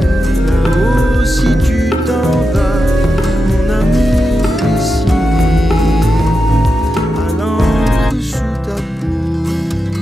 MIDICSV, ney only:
0, 0, Header, 1, 2, 480
1, 0, Start_track
1, 0, Tempo, 631579
1, 16, Time_signature, 4, 2, 24, 8
1, 6173, End_track
2, 0, Start_track
2, 0, Title_t, "Ney"
2, 0, Program_c, 0, 77
2, 21, Note_on_c, 0, 72, 99
2, 259, Note_off_c, 0, 72, 0
2, 266, Note_on_c, 0, 70, 95
2, 503, Note_on_c, 0, 72, 99
2, 515, Note_off_c, 0, 70, 0
2, 1498, Note_off_c, 0, 72, 0
2, 1698, Note_on_c, 0, 75, 87
2, 1921, Note_off_c, 0, 75, 0
2, 1938, Note_on_c, 0, 73, 117
2, 2627, Note_off_c, 0, 73, 0
2, 2657, Note_on_c, 0, 73, 91
2, 2897, Note_on_c, 0, 75, 107
2, 2908, Note_off_c, 0, 73, 0
2, 3377, Note_on_c, 0, 77, 105
2, 3388, Note_off_c, 0, 75, 0
2, 3849, Note_off_c, 0, 77, 0
2, 3854, Note_on_c, 0, 78, 113
2, 4333, Note_on_c, 0, 80, 99
2, 4345, Note_off_c, 0, 78, 0
2, 4575, Note_on_c, 0, 81, 114
2, 4587, Note_off_c, 0, 80, 0
2, 4697, Note_off_c, 0, 81, 0
2, 4697, Note_on_c, 0, 82, 114
2, 5536, Note_off_c, 0, 82, 0
2, 6173, End_track
0, 0, End_of_file